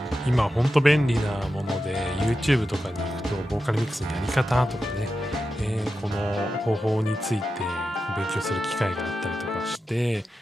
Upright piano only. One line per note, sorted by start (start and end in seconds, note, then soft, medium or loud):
0.89 1.64 F3 medium
0.89 1.64 D4 soft
0.89 1.65 E4 medium
1.67 1.90 E5 loud
1.91 1.94 E5 medium
1.91 2.06 F5 loud
2.05 2.10 D5 loud
2.19 2.55 E3 medium
2.19 2.44 F3 soft
2.19 2.55 D4 medium
2.19 2.44 E4 medium
2.19 2.94 F5 loud
2.96 3.21 F3 medium
2.96 3.22 D4 soft
2.96 3.22 E4 medium
2.96 4.23 E5 medium
4.54 5.29 A3 medium
4.54 5.29 A#3 soft
4.54 5.29 F4 medium
4.54 4.82 F5 loud
4.83 5.09 D5 loud
5.10 5.21 A#4 medium
5.22 5.27 D5 medium
5.31 5.55 A3 medium
5.31 5.56 A#3 soft
5.31 5.56 F4 medium
5.31 5.58 F5 medium
6.35 6.71 A3 medium
6.35 6.71 A#3 soft
6.35 6.71 F4 medium
6.35 6.55 D5 medium
6.54 6.72 F5 loud
6.72 7.04 C5 medium
7.06 7.24 D5 loud
7.23 7.41 G5 medium
7.42 7.59 F5 loud
7.61 7.77 A#5 loud
7.77 7.94 A5 medium
7.96 8.12 G5 loud
8.12 8.43 F5 medium
8.44 8.63 A3 medium
8.44 8.64 C#4 medium
8.44 8.64 E4 medium
8.44 8.64 A4 loud
8.70 8.90 A3 medium
8.70 8.89 C#4 medium
8.70 8.90 E4 medium
8.70 8.90 A4 medium
8.97 9.16 A3 medium
8.97 9.16 C#4 medium
8.97 9.16 E4 medium
8.97 9.16 A4 medium
9.22 9.41 A3 medium
9.22 9.41 C#4 medium
9.22 9.41 E4 medium
9.22 9.41 A4 medium
9.47 9.67 A3 loud
9.47 9.67 C#4 medium
9.47 9.67 E4 medium
9.47 9.67 A4 loud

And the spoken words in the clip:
今ほんと便利なもので YouTube とかに行くとボーカルミックスのやり方とかね、えー、この方法について勉強する機会があったりとかして、